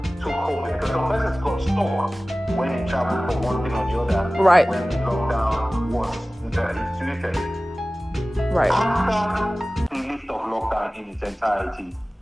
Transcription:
Already playing: D4 A4 C5 A5
0.04 F2 F3, kick, cross-stick, closed hi-hat
0.24 D4 A4 C5, closed hi-hat
0.29 F5
0.44 closed hi-hat
0.49 F5
0.65 closed hi-hat
0.69 D#5
0.85 C2 C4 E4 A#4 C#5, kick, cross-stick, closed hi-hat
0.89 E5
1.05 closed hi-hat
1.26 closed hi-hat
1.46 E4 A#4 C#5, closed hi-hat
1.66 G2 G3 G5, kick, cross-stick, closed hi-hat
1.86 E4 A#4 C#5, closed hi-hat
2.07 closed hi-hat
2.28 E5, cross-stick, closed hi-hat
2.47 F2 F3 A3 E4 G4, kick, closed hi-hat
2.52 E5
2.69 D#5, closed hi-hat
2.88 cross-stick, closed hi-hat
2.94 E5
3.10 A3 E4 G4, closed hi-hat
3.29 C2 C3, kick, cross-stick, closed hi-hat
3.49 A3 E4 G4, closed hi-hat
3.69 closed hi-hat
3.75 A5
3.90 closed hi-hat
4.09 F2 F3 A3 E4 G4, kick, cross-stick, closed hi-hat
4.30 closed hi-hat
4.35 F5
4.50 closed hi-hat
4.55 F5
4.70 A3 E4 G4 D#5, closed hi-hat
4.90 C2 C3 E5, kick, cross-stick, closed hi-hat
5.11 A3 E4 G4, closed hi-hat
5.31 closed hi-hat
5.51 D4 A4 C5, kick, cross-stick, closed hi-hat
5.72 A#1 A#3, kick, closed hi-hat
5.92 closed hi-hat
6.12 D4 A4 C5, cross-stick, closed hi-hat
6.32 closed hi-hat
6.52 F2 F3 D4 A4 C5, kick, cross-stick, closed hi-hat
6.73 F2 A5, closed hi-hat
6.93 closed hi-hat
7.13 closed hi-hat
7.34 E2 E3 D4 F#4 G#4 A#5, kick, cross-stick, closed hi-hat
7.54 closed hi-hat
7.74 G#5, closed hi-hat
7.94 closed hi-hat
8.14 B1 B2 D4 F#4 G#4, kick, cross-stick, closed hi-hat
8.34 B1 D4 F#4 G#4, closed hi-hat
8.39 E5
8.55 closed hi-hat
8.75 A#3 F4 G#4, cross-stick, closed hi-hat
8.80 F5
8.95 F#2 F#3, kick, closed hi-hat
9.16 closed hi-hat
9.36 A#3 F4 G#4, cross-stick, closed hi-hat
9.56 closed hi-hat
9.61 A#5
9.76 C#2 C#3 A#3 F4 G#4, kick, cross-stick, closed hi-hat

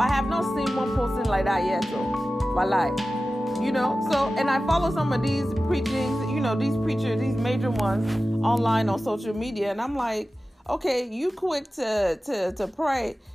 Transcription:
Already playing: A2 G3 A3 C#4 A4
0.09 G4 C#6, kick, closed hi-hat
0.38 A4
0.66 E6, snare, closed hi-hat
0.95 A4, kick
1.23 B2 A3 B3 D4, kick, closed hi-hat
1.54 F#4 A5
1.82 B4, snare, closed hi-hat
2.11 D4 C#6
2.40 F#4 B5, kick, closed hi-hat
2.69 B4
2.97 A5, snare, closed hi-hat
3.26 B4
3.55 A2 G3, closed hi-hat
3.84 E4 A5
4.13 snare, closed hi-hat
4.42 D4 C#6
4.70 E4 D6, kick, closed hi-hat, high tom
4.85 high tom
4.99 A4, mid tom
5.13 mid tom
5.27 E4, closed hi-hat, mid tom
5.56 A4, floor tom
5.71 floor tom
5.83 A2 E3 A3 C#4 E4 C#6, snare, open hi-hat
5.87 A3 C#4 E4
5.92 A4

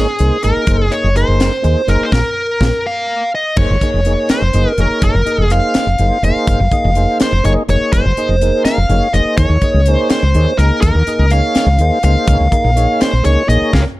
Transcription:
Already playing: G#4
0.19 C2 A#3 D#4 G#4 C5, closed hi-hat
0.43 G#1 A#3 D#4 G#4 A#4, closed hi-hat
0.56 muted fretless electric bass stroke
0.67 F#1 A#3 D#4 G#4 C5, kick, closed hi-hat
0.90 A#3 D#4 G#4 C#5 D#5, closed hi-hat
1.04 F#1
1.15 A#3 D#4 G#4 A#4 C5, closed hi-hat
1.28 F#1
1.40 snare, closed hi-hat
1.62 D#2 A#3 D#4 G#4 C5, closed hi-hat
1.87 F#1 A#3 D#4 G#4 A#4 C5, closed hi-hat
2.01 C5, muted fretless electric bass stroke
2.12 A#1 F4 G#4 A#4, kick, snare
2.60 A#1 F4 G#4 A#4, kick, snare
2.87 F5
3.35 D#5
3.56 F#1 A#3 D#4 G#4 C5 C#5, kick, crash
3.70 F#1
3.81 A#3 D#4 G#4 C#5, muted fretless electric bass stroke, kick, closed hi-hat
3.94 F1
4.05 A#3 D#4 G#4 C#5, closed hi-hat
4.29 C5, muted fretless electric bass stroke, snare, closed hi-hat
4.42 F1
4.53 F#1 A#3 D#4 G#4 D#5, closed hi-hat
4.77 F1 A#3 D#4 G#4 A#4 C#5, closed hi-hat
5.02 F#1 A#4, kick, closed hi-hat
5.14 F#1
5.25 A#3 D#4 G#4 D#5, closed hi-hat
5.38 F1
5.50 A#3 D#4 G#4 C5 F5, closed hi-hat
5.74 muted fretless electric bass stroke, snare, closed hi-hat
5.86 F1
5.98 F#1 A#3 D#4 G#4 C5, closed hi-hat
6.22 F1 A#3 D#4 G#4 C5 F5, closed hi-hat
6.47 F#1, kick, closed hi-hat
6.59 F#1
6.71 A#3 D#4 G#4 D#5, kick, closed hi-hat
6.84 F1
6.95 A#3 D#4 G#4 C5, closed hi-hat
7.20 C5, muted fretless electric bass stroke, snare, closed hi-hat
7.32 F1
7.43 F#1 A#3 D#4 G#4 C#5 D#5, closed hi-hat
7.68 F1 A#3 D#4 G#4 C#5, closed hi-hat
7.81 muted fretless electric bass stroke
7.93 F#1 C5, kick, closed hi-hat
8.05 F#1
8.17 A#3 D#4 G#4 D#5, closed hi-hat
8.28 F1
8.41 A#3 D#4 G#4 A#4, closed hi-hat
8.65 F5, muted fretless electric bass stroke, snare, closed hi-hat
8.78 F1
8.89 F#1 A#3 D#4 G#4 C#5, closed hi-hat
9.13 F1 A#3 D#4 G#4 C5 D#5, closed hi-hat
9.25 muted fretless electric bass stroke
9.37 D#2 A#3 D#4 G#4 C#5, kick, closed hi-hat
9.49 D#2
9.61 A#3 D#4 G#4 D#5, muted fretless electric bass stroke, kick, closed hi-hat
9.74 C#2
9.85 A#3 D#4 G#4 C#5, closed hi-hat
9.90 C5
10.10 C5, muted fretless electric bass stroke, snare, closed hi-hat
10.22 C#2
10.34 D#2 A#3 D#4 G#4 C#5, closed hi-hat
10.58 C#2 A#3 D#4 G#4 A#4, closed hi-hat
10.71 muted fretless electric bass stroke
10.81 D#2 A#4, kick, closed hi-hat
10.95 D#2
11.07 A#3 D#4 G#4 D#5, closed hi-hat
11.19 C#2
11.30 A#3 D#4 G#4 C#5 F5, closed hi-hat
11.55 muted fretless electric bass stroke, snare, closed hi-hat
11.66 C#2
11.78 D#2 A#3 D#4 G#4 C5, closed hi-hat
12.03 C#2 A#3 D#4 G#4 C5 F5, closed hi-hat
12.16 muted fretless electric bass stroke
12.27 C#2 A#3 D#4 G#4 C#5, kick, closed hi-hat
12.40 C#2
12.51 A#3 D#4 G#4 A#4, kick, closed hi-hat
12.64 A#1
12.75 A#3 D#4 G#4 C#5, closed hi-hat
13.01 C5, muted fretless electric bass stroke, snare, closed hi-hat
13.13 A#1
13.23 C#2 A#3 D#4 G#4 C#5, closed hi-hat
13.47 A#1 A#3 D#4 G#4 C#5 D#5, closed hi-hat
13.61 muted fretless electric bass stroke
13.72 C#2 C#4 F4 G#4 A#4 C#5 F5, kick, snare

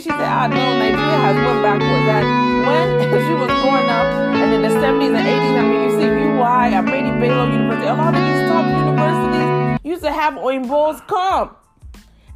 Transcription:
0.09 D3 A3 B3 D4 F#4
0.52 C#4
0.56 F#4
0.94 D4
0.98 G#4
1.36 C#4
1.81 A4
2.21 B3 B4
2.64 B3
3.47 E3 C#4 C#5 G#5
3.90 B3
4.33 C#4 A4
4.75 B3
5.18 G#4
5.60 A3
6.02 A3
6.87 D3 B3 D4 F#4
7.29 C#4
7.71 D4
8.13 C#4 F#4
8.98 B3
9.41 B3

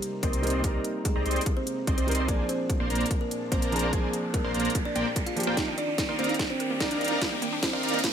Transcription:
Already playing: C3 G3 A#3 C4 D#4 G4 A#4, riser
0.02 closed hi-hat
0.23 C2 A#3 C4 A#4 C5 D5 D#5 C6, kick, closed hi-hat
0.33 closed hi-hat
0.42 G3 C4 D#4 A#4, closed hi-hat
0.47 closed hi-hat
0.50 closed hi-hat
0.62 C2 G3 C4 D#4 C5 D5 D#5 A#5, kick, closed hi-hat
0.66 A#4
0.84 closed hi-hat
1.05 G#3 G#4, kick, closed hi-hat
1.16 C2 C4 C5 D5 D#5 A#5
1.26 C2 C4 C5 D5 D#5 C6, closed hi-hat
1.31 closed hi-hat
1.36 closed hi-hat
1.41 closed hi-hat
1.46 kick, closed hi-hat
1.57 C4 C5
1.67 closed hi-hat
1.87 C2 C4 C5 D5 D#5 C6, kick, closed hi-hat
1.98 C4 C5, closed hi-hat
2.07 G3 C4 D#4 A#4, closed hi-hat
2.11 closed hi-hat
2.15 closed hi-hat
2.26 A#1 A#2 F3 G#3 A#3 D4 G#4 A#4 C5 D5 G#5, kick, closed hi-hat
2.49 C4 C5, closed hi-hat
2.70 kick, closed hi-hat
2.80 A#1 A#3 A#4 C5 D5 C6
2.90 A#1 A#3 A#4 C5 D5 A#5, closed hi-hat
2.95 closed hi-hat
3.01 closed hi-hat
3.06 closed hi-hat
3.11 kick, closed hi-hat
3.21 A#3 A#4
3.31 closed hi-hat
3.52 A#1 A#3 C4 A#4 C5 D5 A#5, kick, closed hi-hat
3.62 closed hi-hat
3.71 F3 A#3 D4 G#4, closed hi-hat
3.76 closed hi-hat
3.79 closed hi-hat
3.91 A#1 F3 A#3 D4 A#4 C5 D5 G#5, kick, closed hi-hat
3.95 G#4
4.13 closed hi-hat
4.34 A#3 A#4, kick, closed hi-hat
4.44 A#1 A#3 A#4 C5 D5 C6
4.54 A#1 A#3 A#4 C5 D5 A#5, closed hi-hat
4.60 closed hi-hat
4.65 closed hi-hat
4.70 closed hi-hat
4.75 kick, closed hi-hat
4.85 D4 D5
4.96 A#1 A#3 A#4 C5 D5 G5, closed hi-hat
5.16 kick, closed hi-hat
5.26 F4 F5, closed hi-hat
5.36 F3 A#3 D4 G4, closed hi-hat
5.40 closed hi-hat
5.43 D#1 A#3 A#4 C5 D5 G5, closed hi-hat
5.57 D#1 D#3 G3 A#3 D#4 G4 A#4 D5 D#5 F5 G5, kick, snare, closed hi-hat
5.68 D4
5.78 D4 D#4 D5, closed hi-hat
5.88 D4
5.98 A#4, kick, snare, closed hi-hat
6.09 D#1 A#3 D#4 A#4 D5 F5 C6
6.19 D#1 A#3 C4 D#4 A#4 C5 D5 F5 A#5, closed hi-hat
6.24 closed hi-hat
6.29 D4, closed hi-hat
6.34 closed hi-hat
6.39 D#4, kick, snare, closed hi-hat
6.50 C4 D4 C5
6.60 A#4, closed hi-hat
6.70 A#3
6.80 D#1 A#3 D4 D#4 A#4 D5 F5 A#5, kick, snare, closed hi-hat
6.91 D4, closed hi-hat
7.01 D#4, closed hi-hat
7.04 closed hi-hat
7.08 D4, closed hi-hat
7.22 D#1 D#4 A#4 D5 F5 G5, kick, snare, closed hi-hat
7.32 A#3
7.42 A#3, closed hi-hat
7.53 D4
7.63 C4 D#4 C5, kick, snare, closed hi-hat
7.73 D#1 D4 D#4 A#4 D5 F5 C6
7.83 D#1 D#4 A#4 D5 F5 A#5, closed hi-hat
7.88 closed hi-hat
7.94 A#3, closed hi-hat
7.99 closed hi-hat
8.04 A#3, kick, snare, closed hi-hat

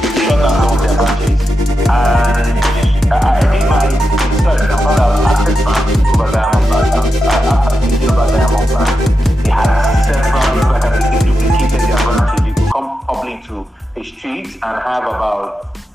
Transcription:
Already playing: A3 E4 F4 C5 G5 A5
0.04 snare
0.10 closed hi-hat
0.17 A5, snare
0.30 G1 G3 D4 F4 A#4 D5, kick, closed hi-hat
0.40 D5
0.49 F5, closed hi-hat
0.59 G1 G3 D4 F4 A#4 E5 G5
0.69 closed hi-hat
0.79 closed hi-hat
0.88 open hi-hat
0.98 F5
1.08 F5, clap, closed hi-hat
1.27 G1 G3 D4 F4 A#4 F5, kick, closed hi-hat
1.47 closed hi-hat
1.66 closed hi-hat
1.85 G1 G3 D4 F4 A#4 D5 F5, kick, closed hi-hat
1.95 F5
2.05 F5, closed hi-hat
2.15 G1 G3 D4 F4 A#4 E5 A#5
2.24 closed hi-hat
2.34 closed hi-hat
2.44 open hi-hat
2.63 clap, closed hi-hat
2.83 G1 G3 D4 F4 A#4 F5, kick, closed hi-hat
3.02 kick, closed hi-hat
3.22 kick, closed hi-hat
3.41 G1 G#3 D#4 G4 C5 D5 D#5, kick, closed hi-hat
3.51 D5
3.61 F5, closed hi-hat
3.71 G1 G#3 D#4 G4 C5 F5 G5
3.80 closed hi-hat
3.90 closed hi-hat
4.00 A#5, open hi-hat
4.10 A#5
4.19 clap, closed hi-hat
4.39 G1 G#3 D#4 G4 C5 G5 A#5, kick, closed hi-hat
4.58 closed hi-hat
4.78 G5, closed hi-hat
4.88 G5
4.97 G1 G#3 D#4 G4 C5 D#5, kick, closed hi-hat
5.17 closed hi-hat
5.27 G1 G#3 D#4 G4 C5 F5 A#5
5.36 closed hi-hat
5.46 closed hi-hat
5.56 A#5, open hi-hat
5.75 clap, closed hi-hat
5.95 G1 G#3 D#4 G4 C5 G5, kick, closed hi-hat
6.05 A#5
6.14 kick, closed hi-hat
6.34 kick, closed hi-hat
6.43 A#5
6.53 G1 A#3 E4 G4 C5 D5 E5, kick, closed hi-hat
6.63 D5
6.72 E5, closed hi-hat
6.82 G1 A#3 E4 G4 C5 G5
6.92 closed hi-hat
7.02 closed hi-hat
7.11 open hi-hat
7.21 E5
7.31 E5, clap, closed hi-hat
7.50 G1 A#3 E4 G4 C5 A5, kick, closed hi-hat
7.70 closed hi-hat
7.89 closed hi-hat
8.09 G1 A#3 E4 G4 C5 E5, kick, closed hi-hat
8.19 E5
8.28 E5, closed hi-hat
8.38 G1 A#3 E4 G4 C5 G5 A#5
8.48 closed hi-hat
8.58 closed hi-hat
8.67 open hi-hat
8.87 clap, closed hi-hat
9.06 G1 A#3 E4 G4 C5 A5, kick, closed hi-hat
9.26 kick, closed hi-hat
9.45 kick, closed hi-hat
9.65 G1 A3 E4 F4 C5 D5 E5, kick, closed hi-hat
9.75 D5
9.84 F5, closed hi-hat
9.94 G1 A3 E4 F4 C5 F5 G5
10.04 closed hi-hat
10.13 closed hi-hat
10.23 A5, open hi-hat
10.33 A5
10.43 clap, closed hi-hat
10.62 G1 A3 E4 F4 C5 G5 A5, kick, closed hi-hat
10.82 closed hi-hat
11.01 G5, closed hi-hat
11.11 G5
11.20 G1 A3 E4 F4 C5 E5, kick, closed hi-hat
11.40 closed hi-hat
11.50 G1 A3 E4 F4 C5 F5 A5
11.59 closed hi-hat
11.69 closed hi-hat
11.79 A5, open hi-hat
11.98 clap, closed hi-hat
12.18 kick, closed hi-hat
12.28 A5
12.37 kick, closed hi-hat
12.57 G2 A3 E4 F4 C5 F5, kick, closed hi-hat
12.67 A5

